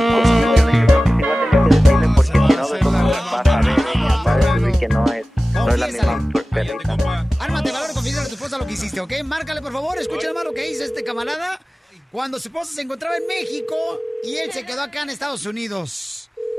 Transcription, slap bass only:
0.09 muted slap bass stroke medium
0.24 0.38 A#1 loud
0.56 muted slap bass stroke soft
0.73 0.85 A#2 loud
1.05 1.18 A#1 loud
1.52 1.66 A#1 loud
1.70 1.82 G#1 medium
1.85 2.11 A#1 loud
2.34 2.46 C#2 medium
2.81 3.07 A#1 medium
3.45 3.72 D2 medium
3.94 4.07 A#1 medium
4.26 4.42 G#1 medium
4.42 4.68 A#1 loud
4.90 5.03 C#2 medium
5.37 5.64 A#1 loud
6.03 6.29 D2 medium
6.52 6.64 A#1 medium
6.84 6.99 G#1 medium
6.99 7.25 A#1 loud
7.49 7.61 C#2 medium
7.95 8.22 A#1 medium
8.61 8.87 D2 medium
9.09 9.22 A#1 medium
9.42 9.58 G#1 medium
9.58 9.84 A#1 loud
10.06 10.19 C#2 medium
10.53 10.80 A#1 medium
11.20 11.45 D2 medium
11.68 11.80 A#1 medium
12.00 12.13 G#1 medium

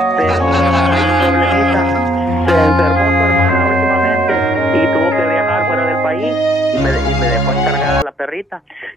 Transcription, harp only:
0.00 0.34 F#2 soft
0.00 0.36 F#3 soft
0.00 0.30 C#4 soft
0.00 0.41 A#4 soft
0.22 2.26 F2 soft
0.26 2.41 B3 soft
0.31 2.30 C#4 soft
0.36 2.40 G#4 soft
2.27 3.42 F2 soft
2.32 3.34 C#4 soft
2.36 3.38 F4 soft
2.41 3.49 G#4 soft
3.30 4.50 F#2 soft
3.35 4.41 C#4 soft
3.39 4.46 F4 soft
3.44 4.57 A#4 soft
4.38 5.48 G#2 soft
4.43 5.63 C#4 soft
4.47 5.66 F4 soft
4.51 5.61 G#4 soft
5.49 6.70 G#2 soft
5.54 6.72 C4 soft
5.58 6.74 D#4 soft
5.62 7.29 G#4 soft
6.77 8.02 C#3 soft
7.03 8.02 C#4 soft
7.30 8.02 G#4 soft
7.57 8.02 F4 soft
7.83 8.02 G#3 soft

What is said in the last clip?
Pero ah, hay un problemita. Se enfermó su hermana últimamente y tuvo que viajar fuera del país y me, y me dejó encargada la perrita.